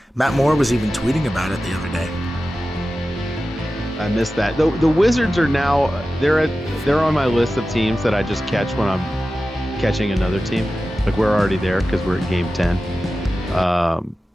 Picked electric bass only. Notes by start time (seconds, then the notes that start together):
0.28 A1
0.49 A1
0.69 A1
1.10 A1
1.31 A1
1.51 A1
1.71 E1
1.92 F1
2.13 F1
2.34 F1
2.55 F1
2.75 F1
2.97 F1
3.17 G1
3.38 A1
3.58 A1
3.79 A1
3.98 A1
4.39 A1
4.60 A1
4.80 A1
5.02 A1
5.22 F1
5.43 F1
5.64 F1
5.84 F1
6.04 F1
6.26 F1
6.46 F#1
6.67 G1
6.86 G1
7.08 G1
7.29 G1
7.70 G1
7.89 G1
8.10 B1
8.31 C2
8.51 C2
8.72 C2
8.93 C2
9.13 C2
9.34 C2
9.55 C2
9.76 G#1
10.17 A1
10.36 A1
10.58 A1
10.99 A1
11.20 A1
11.41 A1
11.60 E1
11.81 F1
12.03 F1
12.24 F1
12.44 F1
12.63 F1
12.86 F1
13.06 A1
13.25 G1
13.49 G1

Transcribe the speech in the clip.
Matt Moore was even tweeting about it the other day. I missed that. The the Wizards are now they're at they're on my list of teams that I just catch when I'm catching another team. Like we're already there because we're at game ten. Um,